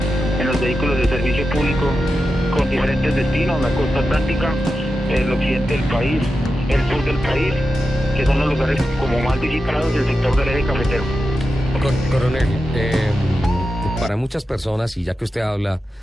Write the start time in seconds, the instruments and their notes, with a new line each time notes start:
Already playing: fingered electric bass G#1, distorted electric guitar F2 C3 F3, lead electric guitar C5
0.01 distorted electric guitar F2 C3 F3, ride
0.52 fingered electric bass G#1, lead electric guitar C5, snare, ride
1.04 kick, ride
1.54 fingered electric bass D#1, distorted electric guitar F2 C3 F3, lead electric guitar A#4, ride
2.07 distorted electric guitar F2 C3 F3, ride
2.57 fingered electric bass C1, distorted electric guitar C2 G2 C3, lead electric guitar C5, kick, ride
3.11 ride
3.61 fingered electric bass D#1, ride
4.12 distorted electric guitar C2 G2 C3, kick, ride
4.64 fingered electric bass G1, snare, ride
5.16 kick, ride
5.67 fingered electric bass A#1, distorted electric guitar C2 G2 C3, ride
6.19 distorted electric guitar C2 G2 C3, snare
6.45 floor tom
6.71 fingered electric bass C1, distorted electric guitar C2, lead electric guitar F4, kick, crash
6.99 lead electric guitar G4
7.23 lead electric guitar A#4, crash
7.52 lead electric guitar C5
7.75 crash
8.26 fingered electric bass D#1, distorted electric guitar D#2, kick, crash
8.55 lead electric guitar C5
8.77 fingered electric bass C1, distorted electric guitar C2, snare, crash
8.81 lead electric guitar A#4
9.06 lead electric guitar F4
9.28 fingered electric bass A#1, distorted electric guitar A#2, lead electric guitar G4, kick, crash
9.82 crash
10.32 fingered electric bass C1, distorted electric guitar C2, kick, crash
10.84 fingered electric bass C1, distorted electric guitar C2, kick, crash
11.37 crash
11.88 crash
12.40 fingered electric bass D#1, distorted electric guitar D#2, kick, crash
12.92 fingered electric bass C1, distorted electric guitar C2, snare, crash
13.44 fingered electric bass A#1, distorted electric guitar A#2, lead electric guitar A#5, kick, crash
13.97 lead electric guitar F5, crash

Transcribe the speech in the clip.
en los vehículos de servicio público con diferentes destinos, la costa atlántica, el occidente del país, el sur del país, que son los lugares como más visitados, el sector del eje cafetero. Cor- coronel, eh, para muchas personas, y ya que usted habla